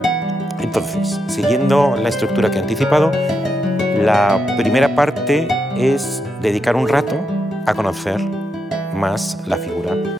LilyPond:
\new Staff \with { instrumentName = "Nylon-string guitar" } { \time 2/4 \key e \minor \tempo 4 = 85 << { fis''4 e''4 | d''4 c''4 | ais'8 cis''16 e''16 dis''8 cis''8 | dis''16 e''16 fis''16 dis''16 e''8 dis''8 |
fis''2 | e''4. r8 | e''4 b'16 a'16 fis'16 g'16 | } \\ { e16 g16 g'16 e'8 g16 g'16 e'16 | c16 g16 g'16 e'8 g16 g'16 e'16 | cis16 fis16 fis'16 e'8 fis16 fis'16 e'16 | b,16 b16 b'16 fis'8 b16 b'16 fis'16 |
c16 g16 g'16 e'16 b,16 a16 a'16 dis'16 | e16 g16 g'16 e'8 g16 g'16 e'16 | e8 g8 e'8 g8 | } >> }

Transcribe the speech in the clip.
Entonces, siguiendo la estructura que he anticipado, la primera parte es dedicar un rato a conocer más la figura